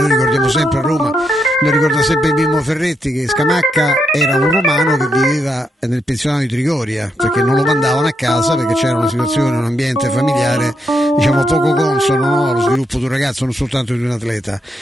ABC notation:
X:1
M:4/4
L:1/16
Q:"Swing" 1/4=132
K:Gmix
V:1 name="Tonewheel organ"
A2 G2 E2 ^D2 (3=D2 F2 A2 c2 _B2 | A6 z6 ^G A B c | B c d ^d e G B e =d B A ^F G c z2 | z12 z2 F2 |
G2 A4 z2 E6 E2 | ^D4 z2 ^C6 D2 =D2- | D2 F4 G4 F4 G2 |]